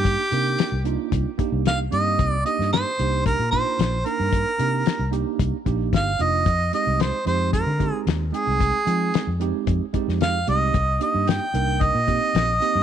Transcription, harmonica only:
0.00 0.82 G4 loud
1.67 1.79 F5 loud
1.94 2.30 D#5 medium
2.30 2.43 D5 medium
2.46 2.71 D#5 medium
2.73 3.22 C5 medium
3.26 3.51 A#4 medium
3.51 4.07 C5 medium
4.06 5.13 A#4 medium
5.96 6.24 F5 loud
6.22 6.74 D#5 medium
6.74 7.03 D#5 medium
7.01 7.27 C5 medium
7.27 7.52 C5 medium
7.53 8.03 A#4 medium
8.33 9.36 G#4 loud
10.22 10.46 F5 medium
10.49 10.98 D#5 medium
11.03 11.30 D#5 medium
11.29 11.84 G5 loud
11.83 12.82 D#5 loud

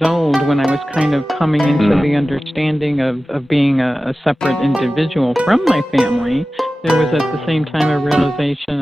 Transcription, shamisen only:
0.05 0.33 E4 medium
0.34 0.64 G4 medium
0.64 0.95 F#4 medium
0.98 1.27 G4 medium
1.30 1.58 F#4 medium
1.60 3.12 E4 medium
4.43 4.72 F#4 medium
4.75 5.33 G4 medium
5.36 5.65 B4 medium
5.67 5.96 C5 loud
5.98 6.55 B4 medium
6.59 6.87 C5 medium
6.90 7.17 B4 medium
7.20 7.53 G4 medium
7.53 7.76 F#4 medium
7.80 8.08 F#4 medium
8.11 8.42 F#4 medium

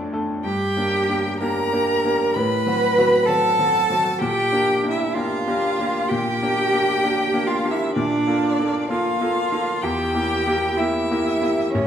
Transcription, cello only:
0.45 1.36 G4 loud
1.41 2.37 A#4 medium
2.35 3.27 B4 loud
3.26 4.20 A4 loud
4.18 4.89 G4 loud
4.90 5.16 E4 loud
5.14 6.11 F4 loud
6.09 7.49 G4 loud
7.47 7.72 F4 medium
7.71 7.95 E4 medium
7.96 8.88 D4 loud
8.90 9.85 F4 loud
9.84 10.79 G4 loud
10.77 11.71 E4 medium
11.72 11.87 C#4 medium

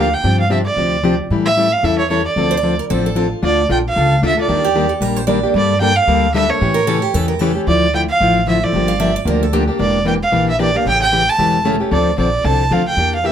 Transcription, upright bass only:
0.00 0.13 D2 medium
0.24 0.67 G2 medium
0.76 1.19 D2 medium
1.30 1.73 A2 medium
1.83 2.26 E2 medium
2.36 2.79 D2 medium
2.90 3.32 A1 medium
3.43 3.64 D2 medium
3.69 3.92 A#1 medium
3.96 4.19 C#2 medium
4.22 4.45 D2 medium
4.49 4.91 D#2 medium
5.01 5.44 A#1 medium
5.54 5.97 G2 medium
6.07 6.50 D2 medium
6.61 7.04 A2 medium
7.14 7.56 E2 medium
7.67 8.09 D2 medium
8.20 8.63 A1 medium
8.73 9.15 G1 medium
9.25 9.68 D2 medium
9.79 10.22 E1 medium
10.32 10.75 A#1 medium
10.86 11.28 A1 medium
11.38 11.81 E1 medium
11.91 12.13 D2 medium
12.18 12.40 A#1 medium
12.44 12.67 C2 medium
12.71 12.94 D2 medium
12.97 13.32 E2 medium

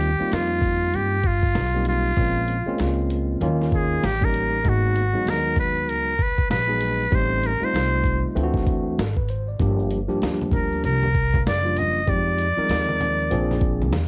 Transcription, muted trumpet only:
0.00 0.35 G4 loud
0.34 0.97 F4 medium
0.95 1.28 G4 medium
1.27 1.88 F4 loud
1.89 3.07 F4 medium
3.75 4.07 G#4 medium
4.05 4.26 G4 loud
4.25 4.70 A#4 medium
4.69 5.31 F#4 medium
5.30 5.59 A#4 loud
5.60 5.91 B4 loud
5.90 6.24 A#4 loud
6.23 6.50 B4 medium
6.51 7.17 B4 loud
7.15 7.48 C5 medium
7.46 7.66 A#4 medium
7.65 8.25 C5 loud
10.54 10.82 A#4 medium
10.85 11.42 A#4 medium
11.48 11.80 D5 loud
11.78 12.11 D#5 loud
12.09 13.94 D5 loud

